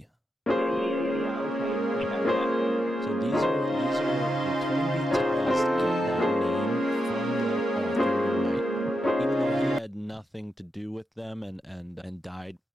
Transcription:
0.46 G#3 A#3 C#4 F4 G#4
0.50 C5
2.25 A#3 C#4 F4 G#4
2.29 C5
3.32 C#3 C#4 D#4 F4 G#4 C5
3.36 A#4
3.43 C5
5.11 C#4 D#4 F4 G#4
5.15 C5
5.46 F3 C4 D#4 F4 G#4 A4
5.51 C5
5.56 A4
6.18 G#3 A#3 C4 C#4 F4 G#4
6.22 C#4 C5
7.96 A#3 C#4 F4 G#4
8.00 C5
9.04 C#3 C#4 D#4 F4 G#4
9.08 C5

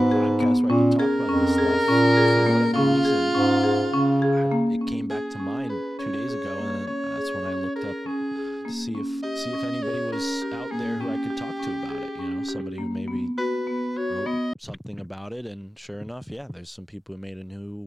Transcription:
Already playing: G#2 B4
0.11 G#4
0.40 B3
0.70 A#2 C#4
0.99 G#4 A#4
1.28 F2 C#4
1.58 G#4
1.87 A#2 C#4
2.17 G#4
2.46 A#3
2.74 C#3 C#4 F4
3.05 G#4
3.35 G#2 C#4
3.64 G#4
3.93 C#3 C#4
4.22 G#4
4.52 A#3
4.81 C#4
5.10 G#4
5.40 C#4
5.69 G#4 B4
5.99 C#4 C#5
6.29 G#4
6.58 A#3
6.88 C#4 C#5
7.17 G#4
7.47 C#4
7.76 G#4 A#4
8.06 C#4 G#4
8.36 G#4
8.65 A#3
8.95 C#4
9.23 G4 D#5
9.53 C#4
9.82 G#4 C#5
10.12 C#4 A#4
10.42 G4
10.71 A#3 G#4
11.00 C#4 G4
11.30 G4
11.60 C#4
11.90 G#4
12.19 C#4
12.49 G4
12.78 A#3
13.08 B3
13.38 F#4 B4
13.67 B3
13.97 F#4 C#5
14.26 B3 D#5

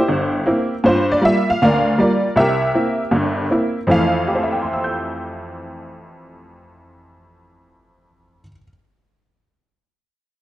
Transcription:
Already playing: G4 C5
0.00 E4
0.08 G1
0.46 A#3 C4 E4
0.84 G2 F4 C5
1.12 D5
1.21 G3 A#3 F4 E5
1.50 F5
1.62 D2 A#4 D5 F5
1.98 G3 A#3 F4 A#4 D5
2.36 C2 G4 A#4 E5
2.75 A#3 C4 E4
3.11 G1 G2
3.50 A#3 C4 E4
3.87 F2 E3 F3 A3
3.91 F5
4.28 G4
4.35 C5
4.43 E5
4.52 G5
4.62 C6
4.73 E6
4.84 G6

